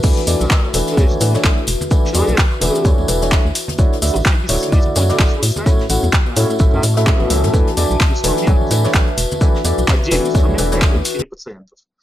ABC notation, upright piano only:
X:1
M:4/4
L:1/16
Q:"Swing 16ths" 1/4=128
K:A
V:1 name="Upright piano"
[E,A,DEFB] z [E,A,DEFd] z3 [E,A,DEFB]2 [E,A,DEFc]2 [E,A,DEFB] [E,A,DEFc]2 z3 | [E,A,DEFB] z [E,A,DEFd] z3 [E,A,DEFB]2 [E,A,DEFc]2 [E,A,DEFB] [E,A,DEFc]2 z3 | [D,A,DEFc] z [D,A,DEFe] z3 [D,A,DEFc]2 [D,A,DEFd]2 [D,A,DEFc] [D,A,DEFd]2 z3 | [A,,A,CEFc] z [A,,A,CEFf] z3 [A,,A,CEFc]2 [A,,A,CEFe]2 z [A,,A,CEFe]3 [E,A,CEFe]2 |
[E,A,DEFB] z [E,A,DEFd] z3 [E,A,DEFB]2 [E,A,DEFc]2 [E,A,DEFB] [E,A,DEFc]2 z3 | [E,A,DEFB] z [E,A,DEFd] z3 [E,A,DEFB]2 [E,A,DEFc]2 [E,A,DEFB] [E,A,DEFc]2 z3 |]